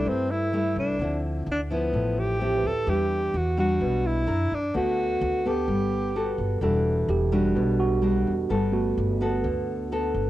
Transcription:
Already playing: G3 A3 D4 E4 A4
0.05 G2 C4
0.31 E4
0.53 G3 A3 E4
0.76 C2 D4
0.99 D2 D3 F3 C4 E4
1.46 D2
1.51 D4
1.70 F3 B3 E4
1.93 A1 A2
2.19 G4
2.40 F3 C4 E4 G4
2.58 B4
2.63 D2 A4
2.87 E2 E3 G3 D4 G4
3.34 E2 F#4
3.58 G3 D4 F#4
3.81 B1 B2
4.06 E4
4.26 F#2 D4 E4 A#4
4.52 F#2 D4
4.74 D2 D3 A3 B3 F#4
5.21 D2
5.45 B3 G4 A4
5.68 G1 G3
6.16 B3 F#4 A4
6.38 G1
6.61 E1 E3 G3 D4 F#4 A4
7.08 E1 G4
7.32 G3 D4 F#4
7.55 B1 B2
7.80 F#4
8.02 G3 D4 F#4
8.27 E1
8.49 G1 G3 B3 F#4 A4
8.72 A3 B3 F#4
8.98 G1
9.21 B3 F#4 A4
9.44 D2 D3
9.92 B3 F#4 A4
10.14 G1

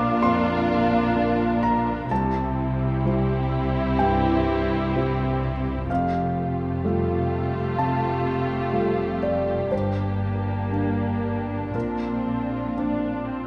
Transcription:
Already playing: A#1 A#2 A#3 D4 F4 A#4 A#5 D6
0.22 F2 C6
1.16 A#3 D4 F4
1.63 A#5
2.10 C2 C3 G3 C4 E4 G4 A5
3.05 G3 C4 E4
3.99 G2 G5
4.95 G3 C4 E4
5.89 F1 F2 A3 F4 G4 F5
6.84 G3 A3 F4
7.79 C3 A5
8.73 G3 A3 F4
9.23 D5
9.71 G1 G2 A#3 D4 C5
10.72 A#3 D4
11.73 A#1 A#2 C4 F4 A#4
12.77 C4 D4
13.28 C4

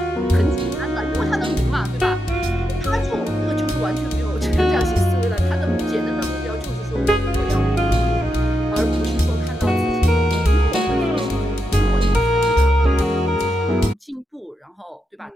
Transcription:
Already playing: D#2 F4
0.15 F#3 B3 F4 A#4
0.30 F2, ride
0.34 C#4
0.46 C#2
0.58 B1, snare, ride
0.72 C#2 D#4, ride
1.14 D#2 D#3 G#3 C#4 F#4, ride
1.43 snare
1.56 B1, hi-hat pedal, ride
1.85 ride
2.00 G#1 F#4, ride
2.28 F4, kick, ride
2.42 F1, hi-hat pedal
2.70 ride
2.84 F#1 C#4, ride
3.12 F3 A#3 D#4 G#4, muted upright bass stroke
3.25 G#1 D#4, ride
3.69 B1, hi-hat pedal, ride
3.96 ride
4.11 C#2, ride
4.41 F3 A#3 D#4 G#4
4.53 D#2, ride
4.58 F#4
4.81 F4, kick, ride
4.95 F#2, hi-hat pedal
5.23 ride
5.38 F2 C#4, ride
5.67 F3 A#3 D#4 G#4
5.79 D#2 D#4, ride
6.22 C#2, hi-hat pedal, ride
6.64 B1, ride
6.95 G#3 C#4 F#4 B4
7.07 F#1 G#4, ride
7.26 F4
7.34 F#4, kick, ride
7.49 G#1 D#3 F#3 G#3 C#4, hi-hat pedal
7.77 F4, ride
7.90 A#1, snare, ride
8.20 D#4, kick
8.34 B1, ride
8.76 C#2 F3 A#3 D#4 G#4, hi-hat pedal, ride
8.92 snare
9.04 snare, ride
9.18 D#2, hi-hat pedal, ride
9.47 ride
9.61 F#2 A#2 D#4 G#4 B4, ride
9.67 F#4
9.88 muted upright bass stroke
10.02 E2, hi-hat pedal, ride
10.07 A#4
10.30 snare, ride
10.45 C#2 G#4, ride
10.73 F#4, snare, ride
10.87 A#1 G#3 C#4 F#4 A#4
11.16 snare
11.30 G1, ride
11.57 ride
11.72 F#1 G#4, hi-hat pedal, ride
12.00 snare
12.15 A#1 A#4, ride
12.42 snare, ride
12.56 C#2, hi-hat pedal
12.84 G#3 C#4 F#4 G#4 A#4, kick
12.98 E2 F#4, ride
13.28 A#4
13.40 F#2, ride
13.68 F#3 B3 E4 G#4
13.82 G#2, hi-hat pedal, ride

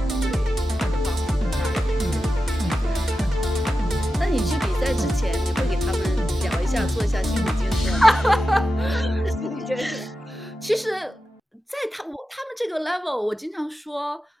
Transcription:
Already playing: C3 G3 A#3 C4 E4
0.10 G1 D4, closed hi-hat, tambourine
0.21 A4, closed hi-hat, tambourine
0.33 D3 A3 C4 F4 A4 D5, kick, closed hi-hat, ride, tambourine
0.46 A4
0.57 D2 F4, closed hi-hat, tambourine
0.70 A3, closed hi-hat, tambourine
0.81 D4 A4, kick, clap, closed hi-hat, mid tom, ride, tambourine
0.93 A4
1.05 D2 A4, closed hi-hat, tambourine
1.17 A4, closed hi-hat, tambourine
1.29 D4, kick, closed hi-hat, ride, tambourine
1.41 F4 C5, mid tom
1.53 D2 D4, closed hi-hat, tambourine
1.64 A4, closed hi-hat, tambourine
1.76 A4 D5, kick, clap, closed hi-hat, ride, tambourine
1.89 A4
2.00 D2 F4, closed hi-hat, mid tom, tambourine
2.12 A3, closed hi-hat, tambourine
2.24 D4 F4, kick, closed hi-hat, ride, tambourine
2.36 A4
2.48 D2 A4, closed hi-hat, tambourine
2.59 closed hi-hat, mid tom, tambourine
2.72 D4, kick, clap, closed hi-hat, ride, tambourine
2.84 E4 F4
2.95 D2 D4, closed hi-hat, tambourine
3.08 A4, closed hi-hat, tambourine
3.19 D5, kick, closed hi-hat, mid tom, ride, tambourine
3.31 A4
3.43 D2 F4, closed hi-hat, tambourine
3.55 A3, closed hi-hat, tambourine
3.67 D4, kick, clap, closed hi-hat, ride
3.79 A4, mid tom
3.91 D2 A4, closed hi-hat, tambourine
4.03 closed hi-hat, tambourine
4.14 D4 F4, kick, closed hi-hat, ride, tambourine
4.27 F4
4.38 D2 D4, closed hi-hat, mid tom, tambourine
4.50 A4, closed hi-hat, tambourine
4.62 F4 D5, kick, clap, closed hi-hat, ride, tambourine
4.74 A4
4.86 D2 F4, closed hi-hat, tambourine
4.98 A3 F4, closed hi-hat, mid tom, tambourine
5.09 D4, kick, closed hi-hat, ride, tambourine
5.22 A4
5.33 D2 A4, closed hi-hat, tambourine
5.46 closed hi-hat, tambourine
5.57 D4 F4, kick, clap, closed hi-hat, mid tom, ride, tambourine
5.70 F4
5.81 D2 D4, closed hi-hat, tambourine
5.93 A4, closed hi-hat, tambourine
6.05 D4 D5, kick, closed hi-hat, ride, tambourine
6.17 A4, mid tom
6.29 D2 F4, closed hi-hat, tambourine
6.40 A3, closed hi-hat, tambourine
6.52 D4, kick, clap, closed hi-hat, ride, tambourine
6.65 C4 A4
6.76 D2 A4, closed hi-hat, mid tom, tambourine
6.89 closed hi-hat, tambourine
7.00 D4, kick, closed hi-hat, ride, tambourine
7.12 A3 F4
7.24 D2 D4, closed hi-hat, tambourine
7.36 A4, closed hi-hat, mid tom, tambourine
7.48 D5, kick, clap, closed hi-hat, ride, tambourine
7.60 A4
7.71 D2 D3 A3 C4 D4 F4, kick, crash, tambourine
7.83 tambourine

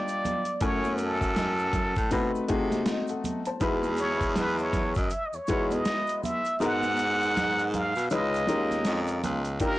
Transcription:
Already playing: G3 D4 D#4 F4 G4 D5
0.08 closed hi-hat, maracas
0.25 closed hi-hat, high conga, low conga, maracas
0.45 closed hi-hat, maracas
0.61 F#2 A3 C#4 E4 F#4 C#5 G#5, kick, closed hi-hat, maracas
0.85 high conga, maracas
0.98 A4, closed hi-hat, maracas
1.21 kick, closed hi-hat, maracas
1.36 snare, closed hi-hat, low conga, maracas
1.59 maracas
1.73 kick, closed hi-hat, low conga, maracas
1.96 A2, kick, closed hi-hat, maracas
2.11 B2 A3 C4 D#4 F#4 B4, kick, closed hi-hat, maracas
2.34 C3, maracas
2.48 C3 A3 C4 D#4 F#4 G#4, kick, closed hi-hat, maracas
2.71 snare, closed hi-hat, high conga, maracas
2.86 F#4 D#5, snare, closed hi-hat, maracas
3.07 A4 F#5, closed hi-hat, maracas
3.24 closed hi-hat, high conga, low conga, maracas
3.45 C5 A5, closed hi-hat, maracas
3.61 E2 G#3 D#4 E4 F#4 B4, kick, closed hi-hat, maracas
3.83 high conga, maracas
3.97 C#5, closed hi-hat, maracas
4.21 kick, closed hi-hat, maracas
4.36 B4, snare, closed hi-hat, low conga, maracas
4.58 C#5, maracas
4.73 kick, closed hi-hat, low conga, maracas
4.95 F#2, kick, closed hi-hat, maracas
4.99 D#5
5.10 E5, closed hi-hat, maracas
5.26 D#5
5.33 E2 C#5, maracas
5.47 E2 G#3 D#4 E4 F#4 B4, kick, closed hi-hat, maracas
5.71 D#5, closed hi-hat, high conga, maracas
5.85 snare, closed hi-hat, maracas
6.07 closed hi-hat, maracas
6.24 E5, closed hi-hat, high conga, low conga, maracas
6.45 closed hi-hat, maracas
6.60 G#2 G#3 B3 D#4 F#4 A#4 F#5, closed hi-hat, maracas
6.83 closed hi-hat, high conga, maracas
6.96 closed hi-hat, maracas
7.21 closed hi-hat, maracas
7.37 snare, closed hi-hat, low conga, maracas
7.58 closed hi-hat, maracas
7.74 F5, closed hi-hat, low conga, maracas
7.95 B2, closed hi-hat, maracas
8.10 C#2 G#3 C#4 D#4 F4 B4 D#5, closed hi-hat, maracas
8.34 closed hi-hat, maracas
8.47 D#2 G#3 C#4 D#4 F4 A#4, closed hi-hat, maracas
8.71 snare, closed hi-hat, high conga, maracas
8.85 F2, snare, closed hi-hat, maracas
9.07 closed hi-hat, maracas
9.23 C#2, closed hi-hat, high conga, low conga, maracas
9.45 closed hi-hat, maracas
9.60 D#2 A#3 D4 D#4 F4 G4 A#4, kick, closed hi-hat, maracas

